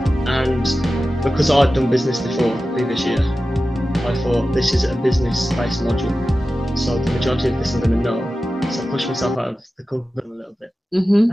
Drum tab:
HH |xxxxxxxxxx-xxxxx|xxxxxxxxxx-xxxxx|xxxxxxxxxx-xxxxx|
SD |----o-------o---|----o-------o---|----o-------o---|
CG |oo-ooo-ooo-ooo-o|oo-ooo-ooo-ooo-o|oo-ooo-ooo-ooo-o|
BD |o-------o-------|o-o-----o-o---o-|o-------o-------|